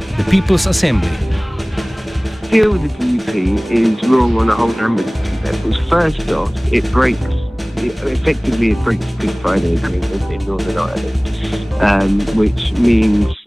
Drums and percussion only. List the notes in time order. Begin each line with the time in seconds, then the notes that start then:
0.00 snare
0.08 closed hi-hat
0.18 snare
0.27 snare, closed hi-hat
0.46 kick, closed hi-hat
0.57 snare
0.65 kick, closed hi-hat
0.75 snare
0.83 snare, closed hi-hat
0.94 kick
1.02 snare, closed hi-hat
1.12 snare
1.21 kick, closed hi-hat
1.31 kick
1.59 snare, closed hi-hat
1.77 snare, closed hi-hat
1.87 snare
1.97 snare, closed hi-hat
2.06 snare
2.14 kick, closed hi-hat
2.24 snare
2.33 closed hi-hat
2.42 snare
2.52 snare, closed hi-hat
2.71 kick, open hi-hat
2.81 kick
2.89 closed hi-hat
3.00 snare
3.09 closed hi-hat
3.18 snare
3.27 snare, closed hi-hat
3.45 kick, closed hi-hat
3.56 snare
3.65 closed hi-hat
3.75 snare
3.84 snare, closed hi-hat
4.02 snare, closed hi-hat
4.12 snare
4.20 kick, closed hi-hat
4.30 kick
4.39 kick, closed hi-hat
4.50 snare
4.59 snare, closed hi-hat
4.67 snare, closed hi-hat
4.97 snare
5.06 snare
5.15 kick, closed hi-hat, crash
5.24 snare
5.33 closed hi-hat
5.45 snare
5.52 snare, closed hi-hat
5.71 kick, open hi-hat
5.80 kick
5.90 closed hi-hat
5.99 snare
6.09 closed hi-hat
6.19 snare
6.27 snare, closed hi-hat
6.45 kick, closed hi-hat
6.55 snare
6.64 kick, closed hi-hat
6.75 snare
6.84 snare, closed hi-hat
6.93 kick
7.02 snare, closed hi-hat
7.12 snare
7.21 kick, closed hi-hat
7.32 kick
7.59 snare, closed hi-hat
7.77 snare, closed hi-hat
7.88 snare
7.96 snare, closed hi-hat
8.06 snare
8.15 kick, closed hi-hat
8.25 snare
8.34 closed hi-hat
8.44 snare
8.52 snare, closed hi-hat
8.71 kick, open hi-hat
8.81 kick
8.90 closed hi-hat
9.00 snare
9.08 closed hi-hat
9.19 snare
9.27 snare, closed hi-hat
9.46 snare, closed hi-hat
9.56 snare, closed hi-hat
9.65 kick, closed hi-hat
9.75 snare
9.83 snare, closed hi-hat
9.94 kick
10.02 snare, closed hi-hat
10.12 snare
10.21 kick, closed hi-hat
10.30 kick
10.40 closed hi-hat
10.59 snare, closed hi-hat
10.69 snare, closed hi-hat
10.77 snare, closed hi-hat
10.87 snare
10.96 snare, closed hi-hat
11.06 snare
11.15 kick, closed hi-hat
11.25 snare
11.33 closed hi-hat
11.43 snare
11.52 snare, closed hi-hat
11.71 kick, open hi-hat
11.81 kick
11.90 closed hi-hat
12.00 snare
12.08 closed hi-hat
12.19 snare
12.27 snare, closed hi-hat
12.46 kick, closed hi-hat
12.56 snare
12.65 kick, closed hi-hat
12.74 snare
12.83 snare, closed hi-hat
12.93 kick
13.02 snare, closed hi-hat
13.13 snare
13.21 kick, closed hi-hat
13.31 kick